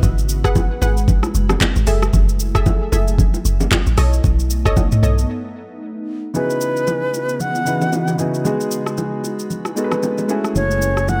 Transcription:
Already playing: ambient pad F#4
0.03 log drum bass G#1, ambient pad G#3 B4, kick, low conga, shaker
0.18 shaker
0.29 shaker
0.44 synth pluck G#4 B4 F#5, kick, cross-stick, shaker
0.55 kick, high bongo, low conga, shaker
0.82 log drum bass G#1, synth pluck G#4 B4 F#5, high bongo, shaker
0.97 shaker
1.08 kick, low conga, shaker
1.23 cross-stick, high bongo, shaker
1.35 log drum bass F#1, shaker
1.49 cross-stick, low bongo, shaker
1.61 kick, clap, high bongo, low bongo, shaker
1.76 log drum bass G#1, shaker
1.87 log drum bass F#1, ambient pad F#3 A3 E4 G#5, synth pluck G#4 A4 E5, open hi-hat, shaker
2.02 cross-stick, shaker
2.13 log drum bass F#1, kick, low conga, shaker
2.29 shaker
2.40 shaker
2.55 synth pluck G#4 A4 E5, kick, cross-stick, shaker
2.66 kick, high bongo, low conga, shaker
2.92 log drum bass F#1, synth pluck G#4 A4 E5, high bongo, shaker
3.08 shaker
3.18 kick, low conga, shaker
3.34 high bongo, shaker
3.45 log drum bass F#1, shaker
3.60 low bongo, shaker
3.71 kick, clap, high bongo, low bongo, shaker
3.86 log drum bass A1, shaker
3.97 log drum bass B1, ambient pad A3 B3 D#4, synth pluck A4 C#5 D#5, cross-stick, open hi-hat, shaker
4.13 shaker
4.24 log drum bass B1, kick, low conga, shaker
4.39 shaker
4.50 shaker
4.65 synth pluck A4 C#5 D#5, kick, cross-stick, shaker
4.77 kick, high bongo, low conga, shaker
4.92 mid tom, shaker
5.03 log drum bass B1, synth pluck A4 C#5 D#5, shaker
5.18 shaker
6.34 grand piano C#3 B3 D#4 E4 F#4 G#4, ambient pad C#3 E3 B3 F#4 D#5, flute B4, low conga, shaker
6.50 shaker
6.61 shaker
6.77 shaker
6.87 high bongo, low conga, shaker
7.14 high bongo, shaker
7.29 shaker
7.40 flute F#5, low conga, shaker
7.55 high bongo, shaker
7.65 grand piano C#3 B3 D#4 E4 F#4 B4, shaker
7.81 low bongo, shaker
7.92 high bongo, low bongo, shaker
8.08 low bongo, shaker
8.18 grand piano C#3 B3 D#4 E4 F#4 G#4, shaker
8.34 shaker
8.44 grand piano G#3 B3 D#4 F#4 G#4, ambient pad G#3 B4, low conga, shaker
8.60 shaker
8.71 shaker
8.86 cross-stick, shaker
8.97 high bongo, low conga, shaker
9.24 high bongo, shaker
9.39 shaker
9.50 low conga, shaker
9.65 cross-stick, high bongo, shaker
9.76 grand piano G#3 B3 D#4 F#4 A4, shaker
9.84 grand piano B4
9.92 cross-stick, low bongo, shaker
10.03 high bongo, low bongo, shaker
10.18 low bongo, shaker
10.28 ambient pad F#3 A3 E4 G#4, grand piano A3 C#4 E4 F#4 G#4, shaker
10.44 cross-stick, shaker
10.55 fingered electric bass F#1, flute C#5, low conga, shaker
10.71 shaker
10.82 shaker
10.97 cross-stick, shaker
11.08 flute F#5, high bongo, low conga, shaker

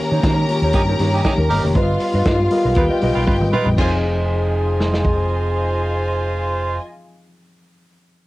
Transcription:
Already playing: reed electric piano D#3 A#3 G4 C#5, french horn section D#3 A#3 C#4 G4, string section A#4 A#5
0.00 muted clean electric guitar stroke
0.12 fingered electric bass D#3, clean electric guitar D#4 G4 C#5
0.23 fingered electric bass D#3, clean electric guitar D#4 G4 C#5, kick, snare, closed hi-hat
0.39 muted clean electric guitar stroke
0.48 reed electric piano D#3 A#3 F4 C#5, muted clean electric guitar stroke, open hi-hat
0.56 reed electric piano G4
0.62 fingered electric bass D#2, clean electric guitar D#4 G4 C#5
0.73 fingered electric bass G2, horn section C#4 D#4 G4, kick, closed hi-hat
0.89 clean electric guitar D#4 G4 C#5
0.99 fingered electric bass G2, reed electric piano D#3 A#3 G4 C#5, clean electric guitar D#4 G4 C#5, open hi-hat
1.14 horn section C#4 D#4 G4, muted clean electric guitar stroke
1.25 horn section C#4 D#4 G4, muted clean electric guitar stroke, kick, snare, closed hi-hat
1.37 fingered electric bass D#2, reed electric piano D#3 A#3 G4 A#4, muted clean electric guitar stroke
1.50 fingered electric bass G1, horn section D#4 G4 A#4, open hi-hat
1.64 fingered electric bass F1, reed electric piano D#3 A#3 G4 C#5, muted clean electric guitar stroke
1.75 fingered electric bass G1, reed electric piano G3 F4 B4 C5, french horn section G3 B3 F4, string section F4 F5, clean electric guitar F4 B4 D#5, kick, closed hi-hat
1.83 reed electric piano D#5
2.00 muted clean electric guitar stroke, open hi-hat
2.14 fingered electric bass G2, clean electric guitar F4 B4 D#5
2.25 fingered electric bass G2, clean electric guitar F4 B4 D#5, kick, snare, closed hi-hat
2.40 muted clean electric guitar stroke
2.51 reed electric piano G3 F4 A#4 D#5, muted clean electric guitar stroke, open hi-hat
2.58 reed electric piano B4
2.65 fingered electric bass B1, clean electric guitar F4 B4 D#5
2.75 fingered electric bass D#2, horn section D#4 F4 B4, string section G4 G5, muted clean electric guitar stroke, kick, closed hi-hat
2.91 clean electric guitar F4 B4 D#5
3.02 fingered electric bass B1, reed electric piano G3 F4 B4 D#5, clean electric guitar F4 B4 D#5, open hi-hat
3.15 fingered electric bass B1, horn section D#4 F4 B4, muted clean electric guitar stroke
3.27 fingered electric bass G1, horn section D#4 F4 B4, kick, high tom
3.40 fingered electric bass G#1, reed electric piano G3 F4 B4 D#5, muted clean electric guitar stroke, mid tom
3.53 horn section D#4 F4 B4, clean electric guitar F4 B4 D#5, mid tom
3.64 fingered electric bass A#1, reed electric piano G3 F4 B4 D#5, muted clean electric guitar stroke, floor tom
3.75 fingered electric bass F1, reed electric piano F3 C4 D#4, french horn section F3 C4 D#4 G#4, horn section G#3 F4 C5, clean electric guitar G#4, kick, crash
3.79 string section F4 D#5 G#5, reed electric piano G#4, clean electric guitar C5
3.83 clean electric guitar D#5
4.80 snare
4.94 snare
5.05 kick

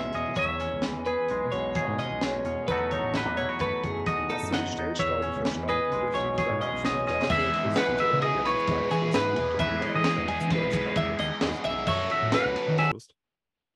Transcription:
Already playing: clean electric guitar E2 B2 E3 G#3 C#4 G#4 C#5 E5
0.13 fingered electric bass E2, clean electric guitar C#4 D#5, closed hi-hat
0.36 clean electric guitar E2 C#5 E5, fingered electric bass E2, kick, closed hi-hat
0.60 clean electric guitar C#4, snare, closed hi-hat
0.73 fingered electric bass C#2
0.82 clean electric guitar E3, snare, closed hi-hat
0.96 fingered electric bass E2, clean electric guitar D#5
1.05 clean electric guitar G#4 B4, closed hi-hat
1.28 fingered electric bass B1, clean electric guitar G#3, closed hi-hat
1.52 fingered electric bass B1, clean electric guitar B2 C#5, closed hi-hat
1.75 clean electric guitar G#4, kick, closed hi-hat
1.88 fingered electric bass G#2
1.99 clean electric guitar C#4 D#5, snare, closed hi-hat
2.11 fingered electric bass B1
2.21 clean electric guitar E2 C#5, snare, closed hi-hat
2.44 fingered electric bass E2, clean electric guitar C#4, closed hi-hat
2.68 fingered electric bass E2, clean electric guitar E2 F#3 A3 D#4 A4 B4, kick, closed hi-hat
2.72 clean electric guitar F#4
2.91 clean electric guitar D#4 C#5, kick, closed hi-hat
3.03 fingered electric bass A1
3.14 clean electric guitar F#3 B4 D#5, snare, closed hi-hat
3.25 fingered electric bass E2
3.37 clean electric guitar E4 C#5, closed hi-hat
3.49 clean electric guitar F#4
3.59 fingered electric bass F#2, clean electric guitar A3 B4 C#5, kick, snare, closed hi-hat
3.84 clean electric guitar E2 G#4, fingered electric bass F#2, kick, closed hi-hat
4.06 clean electric guitar F#4 D#5, kick, closed hi-hat
4.18 fingered electric bass D#2
4.29 clean electric guitar D#4 A4, closed hi-hat
4.42 fingered electric bass F#2
4.52 clean electric guitar E2 D#5 F#5, snare, closed hi-hat
4.76 fingered electric bass E2, clean electric guitar D#4, closed hi-hat
4.99 clean electric guitar E2 C#5 E5, fingered electric bass E2, kick, closed hi-hat
5.22 clean electric guitar C#4, closed hi-hat
5.35 fingered electric bass C#2
5.45 clean electric guitar E3, snare, closed hi-hat
5.57 fingered electric bass E2
5.68 clean electric guitar G#4 B4 D#5, closed hi-hat
5.92 fingered electric bass B1, clean electric guitar G#3, closed hi-hat
6.14 fingered electric bass B1, clean electric guitar B2 C#5, snare, closed hi-hat
6.38 clean electric guitar G#4 C#5, kick, snare, closed hi-hat
6.50 fingered electric bass G#2
6.61 clean electric guitar C#4 D#5, closed hi-hat
6.73 fingered electric bass B1
6.83 clean electric guitar E2 C#5 D#5, snare, closed hi-hat
7.07 fingered electric bass E2, clean electric guitar C#4 D#5, snare
7.22 snare
7.30 fingered electric bass E2, overdriven electric guitar E3 G#3 B3 E4 G#4, clean electric guitar E5, kick, crash
7.53 overdriven electric guitar B3 E4 G#4, snare, ride
7.65 fingered electric bass G#2
7.76 overdriven electric guitar G#3 B3 E4 G#4, clean electric guitar B4 F#5, snare, ride
7.88 fingered electric bass B1
7.98 overdriven electric guitar E4 G#4, clean electric guitar E5, ride
8.03 overdriven electric guitar B3
8.12 fingered electric bass C#3
8.22 overdriven electric guitar E3 G#3 B3 E4, clean electric guitar G#4 D#5, ride
8.26 overdriven electric guitar G#4
8.34 fingered electric bass B1
8.45 overdriven electric guitar B3 E4 G#4, clean electric guitar B4 C#5, snare, ride
8.67 fingered electric bass E2, kick, snare, ride
8.91 fingered electric bass E3, overdriven electric guitar B3 E4 G#4, clean electric guitar G#4, snare, ride
9.13 fingered electric bass G#2, overdriven electric guitar E3 G#3 B3 E4 G#4, clean electric guitar B4, snare, ride
9.36 fingered electric bass E2, overdriven electric guitar B3 E4 G#4, ride
9.58 fingered electric bass E2, overdriven electric guitar E3 G#3 B3 E4 G#4, clean electric guitar B4 E5, kick, ride
9.81 overdriven electric guitar B3 E4 G#4, clean electric guitar D#5, ride
9.95 fingered electric bass E3, clean electric guitar D#5
10.04 overdriven electric guitar G#3 B3 E4 G#4, snare, ride
10.17 fingered electric bass E2
10.27 overdriven electric guitar B3 E4 G#4, clean electric guitar G#4, ride
10.40 fingered electric bass E3
10.50 overdriven electric guitar E3 G#3 B3 E4 G#4, clean electric guitar B4, kick, snare, ride
10.63 fingered electric bass B1
10.72 overdriven electric guitar B3 E4 G#4, kick, ride
10.96 fingered electric bass E2, clean electric guitar E5, kick, ride
11.18 fingered electric bass D#2, overdriven electric guitar B3 E4 G#4, clean electric guitar D#5, snare, ride
11.40 fingered electric bass D#2, overdriven electric guitar E3 G#3 B3 E4 G#4, snare, ride
11.63 fingered electric bass B1, overdriven electric guitar B3 E4 G#4, clean electric guitar E5, ride
11.86 fingered electric bass F#2, overdriven electric guitar F#3 C#4 F#4 A4, clean electric guitar C#5 E5, kick, crash
12.09 overdriven electric guitar C#4 F#4 A4, clean electric guitar E5, ride
12.22 fingered electric bass A2
12.32 overdriven electric guitar F#3 C#4 F#4 A4, clean electric guitar B4 F#5, snare, ride
12.45 fingered electric bass C#2
12.56 overdriven electric guitar C#4 F#4 A4, ride
12.68 fingered electric bass D#3
12.78 overdriven electric guitar F#3 C#4 F#4, clean electric guitar G#4 E5, snare, ride
12.82 overdriven electric guitar A4

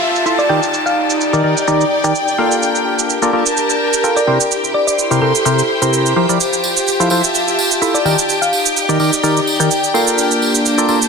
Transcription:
Already playing: string section F4 E5 A5, string machine G4 G5, downlifter
0.15 shaker
0.26 synth stab E4 F4 A4 E5, shaker
0.39 synth pluck D5, shaker
0.49 synth stab D#3 D#4 G4 A#4 D5, string section D#4, synth pluck G5
0.63 string section D5, shaker
0.74 shaker
0.86 synth pluck F5, shaker
1.10 shaker
1.21 shaker
1.33 synth stab D#3 D#4 G4 A#4 D5, shaker
1.44 synth stab D#3 D#4 G4 A#4 D5, string section G5
1.57 shaker
1.68 synth stab D#3 D#4 G4 A#4 D5, shaker
1.81 shaker
2.04 synth stab D#3 D#4 G4 A#4 D5, synth pluck G5, shaker
2.15 shaker
2.28 shaker
2.38 synth stab A#3 F4 A4 A#4 F5
2.52 shaker
2.62 string section D4, shaker
2.75 shaker
2.91 string section A#4
2.99 shaker
3.10 shaker
3.22 synth stab A#3 F4 A4 A#4 D5, shaker
3.33 synth stab A#3 F4 A4 A#4 D5, string section A5
3.46 shaker
3.57 shaker
3.70 shaker
3.93 shaker
4.04 synth stab F4 A4 A#4 G5, shaker
4.17 synth pluck D5, shaker
4.27 synth stab C3 E4 G4 A#4 C5, string section E4, synth pluck G5
4.41 shaker
4.51 shaker
4.64 shaker
4.74 string section C5, synth pluck D5
4.84 synth pluck D5, string section C6
4.88 shaker
4.99 shaker
5.11 synth stab C3 E4 G4 A#4 C5, shaker
5.22 synth stab C3 E4 G4 A#4 C5, synth pluck A4
5.35 shaker
5.45 synth stab C3 E4 G4 A#4 C5, shaker
5.59 shaker
5.82 synth stab C3 E4 G4 A#4 C5, shaker
5.93 shaker
6.06 shaker
6.16 synth stab F3 E4 G4 A#4 C5
6.29 synth stab F3 E4 G4 A#4 D5, shaker
6.40 string section F4, tambourine, shaker
6.53 tambourine, shaker
6.64 tambourine
6.76 tambourine, shaker
6.86 tambourine, shaker
7.00 synth stab F3 E4 F4 A4 C5, string section E5, shaker
7.10 synth stab F3 E4 F4 A4 C5, tambourine
7.15 string section A5
7.23 tambourine, shaker
7.34 tambourine, shaker
7.47 tambourine, shaker
7.59 tambourine
7.71 tambourine, shaker
7.82 synth stab E4 F4 A4 E5, tambourine, shaker
7.94 synth pluck D5, tambourine, shaker
8.05 synth stab D#3 D#4 G4 A#4 D5, string section D#4, synth pluck G5, tambourine
8.18 tambourine, shaker
8.29 tambourine, shaker
8.42 synth pluck F5, tambourine, shaker
8.53 tambourine
8.65 tambourine, shaker
8.76 tambourine, shaker
8.83 string section D5
8.89 synth stab D#3 D#4 G4 A#4 D5, shaker
9.00 synth stab D#3 D#4 G4 A#4 D5, string section G5, tambourine
9.13 tambourine, shaker
9.23 synth stab D#3 D#4 G4 A#4 D5, tambourine, shaker
9.36 tambourine, shaker
9.47 tambourine
9.60 synth stab D#3 D#4 G4 A#4 D5, synth pluck G5, shaker
9.71 tambourine, shaker
9.84 tambourine, shaker
9.94 synth stab A#3 F4 A4 A#4 F5, tambourine
10.07 tambourine, shaker
10.18 string section D4, tambourine, shaker
10.28 string section A#3, tambourine, shaker
10.42 tambourine
10.54 tambourine, shaker
10.65 tambourine, shaker
10.78 synth stab A#3 F4 A4 A#4 D5, shaker
10.89 synth stab A#3 F4 A4 A#4 D5, tambourine
10.93 string section A5
11.01 tambourine, shaker

